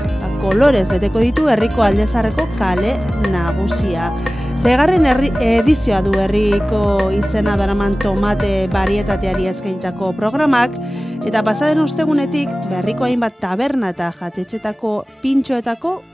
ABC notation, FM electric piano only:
X:1
M:4/4
L:1/16
Q:"Swing 16ths" 1/4=128
K:Bbm
V:1 name="FM electric piano"
e z4 c e2 z4 z f3 | z8 e4 z3 e- | e z a2 z6 f3 e3 | z8 e4 z3 e |
z4 z c e2 z4 z f3 | z8 e4 z3 e- | e z a2 z6 f3 e3 |]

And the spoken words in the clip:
ba, kolorez beteko ditu herriko aldezarreko kale nagusia. Zegarren edizioa du herriko izena daraman tomate barietateari eskainitako programak, eta pasaden ostegunetik berriko hainbat taberna eta jatetxetako pintxoetako